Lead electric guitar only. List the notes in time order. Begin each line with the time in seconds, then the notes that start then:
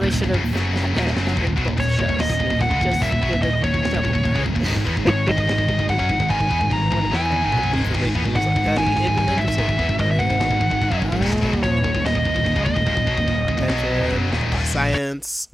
1.80 C#5
2.00 C#5
2.21 D#5
2.61 F#5
3.02 E5
3.42 D#5
3.64 C#5
5.09 C#5
5.29 D#5
5.90 F#5
6.30 G#5
6.72 A#5
6.93 A#5
7.14 G#5
8.36 F#5
8.78 G#5
9.18 G#5
9.37 E5
10.01 D#5
10.11 E5
10.19 F#5
11.63 C#5
12.06 D#5
12.65 D#5
14.94 D#5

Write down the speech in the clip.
they should have ha- ended both shows, just with a double murder. Would have been great. and Booth was making moves on Cuddy. It'd been interesting. It'd been real interesting. Oh yeah. A lot of tension, a lot of science,